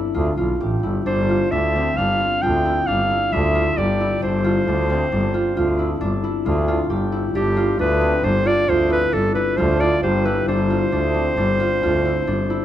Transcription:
Already playing: harp C4 D4 E4
0.14 double bass D2, harp F4
0.37 double bass B1, harp F4
0.60 double bass A1, harp G4
0.83 double bass G1, harp E4
1.06 double bass G1, harp D4, clarinet C5
1.29 harp F4
1.51 double bass D2, harp D4, clarinet E5
1.76 harp C4
1.97 double bass G1, harp D4, clarinet F5
2.20 harp F4
2.42 double bass D2, harp F4, clarinet G5
2.65 harp E4
2.87 double bass G1, harp D4, clarinet F5
3.10 harp E4
3.32 double bass D2, harp F4, clarinet E5
3.55 harp F4
3.77 double bass G1, harp G4, clarinet D5
4.01 harp E4
4.22 double bass G1, harp D4, clarinet C5
4.44 harp F4
4.67 double bass D2, harp D4
4.90 harp C4
5.12 double bass G1, harp D4
5.34 harp F4
5.57 double bass D2, harp F4
5.79 harp E4
6.01 double bass G1, harp D4
6.24 harp E4
6.46 double bass D2, harp F4
6.68 harp F4
6.90 double bass G1, harp G4
7.12 harp E4
7.35 double bass G1, harp D4, clarinet G4
7.57 harp F4
7.79 double bass D2, harp D4, clarinet B4
8.01 harp C4
8.23 double bass G1, harp D4, clarinet C5
8.46 harp F4, clarinet D5
8.68 double bass D2, harp F4, clarinet C5
8.90 harp E4, clarinet B4
9.12 double bass G1, harp D4, clarinet A4
9.35 harp E4, clarinet B4
9.57 double bass D2, harp F4, clarinet C5
9.80 harp F4, clarinet D5
10.03 double bass G1, harp G4, clarinet C5
10.25 harp E4, clarinet B4
10.47 double bass G1, harp D4, clarinet C5
10.70 harp F4
10.92 double bass D2, harp D4
11.14 harp C4
11.36 double bass G1, harp D4
11.60 harp F4
11.82 double bass D2, harp F4
12.05 harp E4
12.27 double bass G1, harp D4
12.50 harp E4

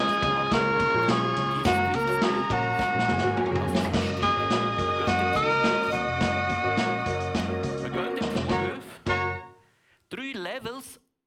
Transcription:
Already playing: tonewheel organ G#3 C#4 F4, tenor saxophone G#4, violin section D#5 D#6
0.09 muted picked electric bass stroke, ride, muted conga
0.22 picked electric bass C#2, grand piano F3 G#3 C#4 F4 G#4, kick, ride, high conga, low conga
0.51 picked electric bass C#2, tenor saxophone A#4, violin section C#5 C#6, kick, snare, ride, muted conga
0.67 muted conga
0.80 kick, ride, high conga
0.94 picked electric bass A#1, grand piano F3 G#3 C#4 F4 G#4
1.08 picked electric bass B1, clean electric guitar C#4 F4 G#4 C#5, tenor saxophone G#4, snare, ride, muted conga, high conga
1.22 grand piano F3 G#3 C#4 F4 G#4
1.36 picked electric bass C#2, snare, ride, high conga, low conga
1.64 picked electric bass F#1, grand piano F#3 A#3 C#4 F#4 A#4, tonewheel organ A#3 F#4, tenor saxophone F#4, violin section A#4 A#5, kick, snare, ride, low conga
1.81 muted conga
1.94 picked electric bass C#2, tenor saxophone A#4, ride, high conga
2.06 grand piano F#3 A#3 C#4 F#4 A#4, ride
2.21 clean electric guitar C#4 F#4 A#4 C#5, tenor saxophone G#4, snare, ride, muted conga
2.37 muted picked electric bass stroke, muted conga
2.49 picked electric bass A#1, grand piano F#3 A#3 C#4 F#4 A#4, kick, ride, high conga, low conga
2.53 tenor saxophone F#4
2.79 kick, snare
2.94 picked electric bass A#1, muted conga
2.99 snare
3.08 picked electric bass F#1, violin section G#4 G#5, snare, high conga
3.18 grand piano F#3 A#3, snare
3.22 picked electric bass G#1, grand piano C#4 F#4 A#4
3.36 clean electric guitar C#4 F#4 A#4 C#5, mid tom, muted conga, high conga
3.46 mid tom
3.50 picked electric bass F#1, grand piano F#3 A#3 C#4 F#4 A#4, muted conga
3.55 mid tom
3.65 picked electric bass F#2, high conga, low conga
3.75 snare
3.84 floor tom
3.91 picked electric bass F#1, grand piano A#3 C#4 F#4 A#4, tonewheel organ A#3 C#4 F#4, violin section D#5 D#6, kick, snare, crash, muted conga, low conga
4.22 tenor saxophone G#4, kick, closed hi-hat, high conga
4.35 picked electric bass G#1, grand piano A#3 C#4 F#4 A#4
4.50 picked electric bass A#1, clean electric guitar C#4 F#4 A#4 C#5, snare, closed hi-hat
4.66 muted conga
4.77 picked electric bass F#1, grand piano A#3 C#4 F#4 A#4, kick, closed hi-hat, low conga
5.07 picked electric bass F#2, tenor saxophone F#4, kick, snare, closed hi-hat, muted conga
5.20 grand piano A#3 C#4 F#4 A#4, muted conga
5.35 picked electric bass C#2, tenor saxophone A#4, kick, closed hi-hat, high conga
5.50 closed hi-hat
5.64 clean electric guitar C#4 F#4 A#4 C#5, snare, closed hi-hat, muted conga, high conga
5.76 grand piano A#3 C#4 F#4 A#4, muted conga
5.92 picked electric bass D#2, tenor saxophone F#4, snare, closed hi-hat, high conga, low conga
6.07 picked electric bass F1
6.19 picked electric bass F#1, grand piano A#3 C#4 F#4 A#4, kick, snare, closed hi-hat, muted conga, low conga
6.36 muted conga
6.50 kick, closed hi-hat, high conga
6.62 picked electric bass G#1, grand piano A#3 C#4 F#4 A#4
6.77 picked electric bass A#1, clean electric guitar C#4 F#4 A#4 C#5, snare, closed hi-hat
7.06 picked electric bass F#1, grand piano A#3 C#4 F#4 A#4, kick, closed hi-hat, low conga
7.20 closed hi-hat
7.34 picked electric bass F#2, kick, snare, closed hi-hat
7.47 grand piano A#3 C#4 F#4 A#4, muted conga
7.63 picked electric bass C#2, kick, closed hi-hat, high conga
7.77 closed hi-hat
7.92 clean electric guitar C#4 F#4 A#4 C#5, grand piano F#5, muted conga, high conga
8.06 grand piano A#3 C#4 F#4 A#4
8.21 picked electric bass D#2, grand piano D#5, snare, high conga, low conga
8.35 picked electric bass F1, snare
8.49 picked electric bass F#1, tonewheel organ A#3 C#4 F#4, grand piano A#3 C#4 F#4 A#4, clean electric guitar C#4 F#4 A#4 C#5, violin section F#4 C#5 A#5, tenor saxophone F#4, kick, snare, high conga
9.06 picked electric bass F#1, grand piano A#3 C#4 F#4 A#4, clean electric guitar C#4 F#4 A#4 C#5, violin section F#4 C#5 A#5, tenor saxophone F#4, kick, crash, high conga

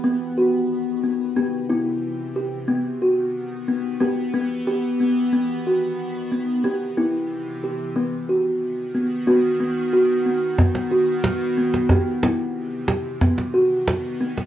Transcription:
Already playing: ambient pad B3
0.04 kalimba B3
0.38 kalimba F#4
1.04 kalimba B3
1.36 kalimba B3 G4
1.69 kalimba B3 E4
2.36 kalimba G4
2.68 kalimba B3, ambient pad B3
3.02 kalimba F#4
3.68 kalimba B3
4.00 kalimba B3 G4
4.34 kalimba B3
4.67 kalimba G4
5.00 kalimba B3
5.32 kalimba B3
5.67 kalimba F#4
6.31 kalimba B3
6.64 kalimba B3 G4
6.97 kalimba B3 E4
7.64 kalimba G4
7.96 ambient pad D#3 B3 F#4, kalimba B3
8.29 kalimba F#4
8.95 kalimba B3
9.27 kalimba B3 F#4
9.60 kalimba B3
9.93 kalimba F#4
10.26 kalimba B3
10.59 kalimba B3, cajon bass, cajon slap
10.75 cajon slap
10.91 kalimba F#4, cajon slap
11.24 cajon slap
11.58 kalimba B3
11.74 cajon slap
11.89 kalimba B3 G4, cajon bass, cajon slap
12.07 cajon slap
12.23 kalimba B3 E4, cajon slap
12.88 kalimba G4, cajon slap
13.20 ambient pad B3, kalimba B3, cajon bass, cajon slap
13.38 cajon slap
13.54 kalimba F#4, cajon slap
13.87 cajon slap
14.20 kalimba B3
14.37 cajon slap

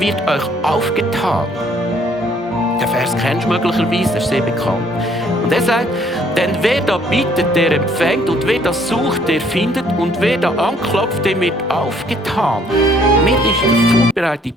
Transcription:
Already playing: harpsichord A3 D4 A4, recorder D5
0.06 double bass section F#1, cello section F#2, harpsichord F#2, viola section A3, violin section F#4 A4
0.36 double bass section F#1, cello section F#2, harpsichord F#2, viola section F#3, violin section D4 F#4, recorder C5
0.64 harpsichord A#3 D4 G4, violin section A#4
0.68 double bass section G1, cello section G2, harpsichord G2, viola section G3, violin section D4, recorder A#4
0.98 double bass section G1, harpsichord G2, cello section G2, viola section A#3, violin section A#3 G4
1.29 double bass section G1, cello section G2, harpsichord G2, viola section G3, violin section D4 A#4, recorder D5
1.55 harpsichord A#3 D4 F4
1.59 double bass section A#1, harpsichord A#2, cello section A#2, viola section F3, violin section D4 A#4, recorder D5
1.90 double bass section A#1, cello section A#2, harpsichord A#2, viola section A#3, violin section F4, recorder D#5
2.20 double bass section A#1, cello section A#2, harpsichord A#2, viola section F3, violin section D4 A#4, recorder F5
2.51 double bass section A#1, cello section A#2, harpsichord A#2, viola section A#3, violin section F4, recorder A#5
2.56 recorder A5
2.81 double bass section A#1, cello section A#2, harpsichord A#2, viola section F3, violin section D4 A#4
3.12 double bass section A#1, harpsichord A#2, cello section A#2, viola section A#3, violin section F4, recorder G5
3.38 harpsichord C4 F4
3.43 double bass section A1, harpsichord A2, cello section A2, viola section A3, violin section C4 A4, recorder F5
3.73 double bass section A1, harpsichord A2, cello section A2, viola section F3, violin section A3 F4
4.03 double bass section A1, harpsichord A2, cello section A2, viola section A3, violin section C4 A4, recorder D#5
4.29 harpsichord A#3 D4 F4
4.33 double bass section A#1, harpsichord A#2, cello section A#2, viola section D3, violin section A#3 D4, recorder D5
4.63 double bass section A#1, harpsichord A#2, cello section A#2, viola section F3, violin section D4 F4
4.94 double bass section A#1, cello section A#2, harpsichord A#2, viola section D3, violin section A#3 D4, recorder F5
5.21 harpsichord G#3 C4 G#4
5.25 double bass section F1, harpsichord F2, cello section F2, viola section F3, violin section C4 G#4, recorder G#4
5.55 double bass section F1, harpsichord F2, cello section F2, viola section G#3, violin section F4, recorder A#4
5.85 double bass section F1, harpsichord F2, cello section F2, viola section F3, violin section C4 G#4, recorder C5
6.11 harpsichord A3 C4 F#4
6.15 double bass section F#1, harpsichord F#2, cello section F#2, viola section D#3, violin section C4 F#4, recorder D#5
6.46 double bass section F#1, harpsichord F#2, cello section F#2, viola section F#3, violin section A3 A4
6.76 double bass section F#1, harpsichord F#2, cello section F#2, viola section D#3, violin section C4 F#4, recorder D5
7.03 viola section G3, harpsichord B3 D4 F4
7.07 double bass section G1, harpsichord G2, cello section G2, violin section B3 F4, recorder C5
7.38 double bass section G1, harpsichord G2, cello section G2, viola section F3, violin section D4 G4
7.69 double bass section G1, harpsichord G2, cello section G2, viola section G3, violin section B3 F4, recorder B4
7.95 harpsichord C4 D#4
7.99 double bass section C2, harpsichord C3, cello section C3, viola section G3, violin section C4 D#4, recorder G4
8.30 double bass section C2, harpsichord C3, cello section C3, viola section D#3, violin section D#4 G4
8.60 double bass section C2, harpsichord C3, cello section C3, viola section G3, violin section C4 D#4, recorder C5
8.87 double bass section F1, harpsichord C4 F4 G#4
8.92 harpsichord F2, cello section F2, viola section F3, violin section C4 G#4, recorder G#4
9.23 double bass section F1, harpsichord F2, cello section F2, viola section G#3, violin section F4, recorder A#4
9.54 double bass section F1, harpsichord F2, cello section F2, viola section F3, violin section C4 G#4, recorder C5
9.85 double bass section F1, harpsichord F2, cello section F2, viola section G#3, violin section F4, recorder F5
10.16 double bass section F1, harpsichord F2, cello section F2, viola section F3, violin section C4 G#4, recorder D5
10.32 recorder C5
10.47 double bass section F1, harpsichord F2, cello section F2, viola section G#3, violin section F4, recorder A#4
10.77 double bass section G1, harpsichord G2 D4 G4, cello section G2, viola section D3, violin section B3 G4, recorder B4
11.10 double bass section G1, harpsichord G2, cello section G2, viola section G3, violin section D4
11.42 double bass section G1, cello section G2, harpsichord G2, viola section D3, violin section B3 G4
11.74 double bass section G1, cello section G2, harpsichord G2, viola section G3, violin section D4
12.06 double bass section G1, cello section G2, harpsichord G2, viola section D3, violin section D#4 G4
12.37 double bass section G1, cello section G2, harpsichord G2, viola section G3, violin section D4 F4
12.68 double bass section C2, cello section C3, harpsichord C3 D#4 G4, viola section D#4, recorder G4, violin section G4 G5
13.00 viola section D#4, violin section G#4 G#5, recorder G#4
13.15 violin section A#4 A#5, recorder A#4
13.31 viola section D#4, violin section C5 C6, recorder C5
13.61 double bass section A#1, harpsichord A#2 D4 G4, cello section A#2, viola section G4, violin section D5 D6, recorder D5
13.93 viola section G4

